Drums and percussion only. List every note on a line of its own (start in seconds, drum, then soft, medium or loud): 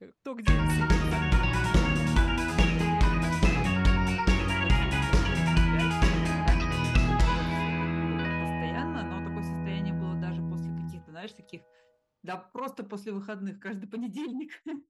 0.48 kick loud
0.48 closed hi-hat medium
0.69 closed hi-hat medium
0.90 kick loud
0.90 snare loud
0.90 closed hi-hat medium
1.11 closed hi-hat medium
1.32 kick medium
1.32 closed hi-hat medium
1.53 closed hi-hat medium
1.64 closed hi-hat medium
1.74 kick loud
1.74 snare loud
1.74 closed hi-hat medium
1.95 closed hi-hat medium
2.06 closed hi-hat medium
2.16 kick loud
2.16 closed hi-hat medium
2.37 closed hi-hat medium
2.48 closed hi-hat medium
2.58 kick loud
2.58 snare loud
2.58 closed hi-hat medium
2.79 closed hi-hat medium
3.01 kick loud
3.01 closed hi-hat medium
3.22 closed hi-hat medium
3.32 closed hi-hat medium
3.42 kick loud
3.42 snare loud
3.42 closed hi-hat medium
3.64 closed hi-hat medium
3.85 kick loud
3.85 closed hi-hat medium
4.06 closed hi-hat medium
4.27 kick loud
4.27 snare medium
4.27 closed hi-hat medium
4.48 closed hi-hat medium
4.70 kick loud
4.70 closed hi-hat medium
4.91 closed hi-hat medium
5.02 closed hi-hat medium
5.13 kick loud
5.13 snare loud
5.13 closed hi-hat medium
5.35 closed hi-hat medium
5.46 closed hi-hat medium
5.57 kick loud
5.57 closed hi-hat medium
5.79 closed hi-hat medium
5.91 closed hi-hat medium
6.02 kick loud
6.02 snare loud
6.02 closed hi-hat medium
6.25 closed hi-hat medium
6.48 kick medium
6.48 closed hi-hat medium
6.72 closed hi-hat medium
6.84 closed hi-hat medium
6.95 kick loud
6.95 snare medium
7.20 kick medium
7.20 crash medium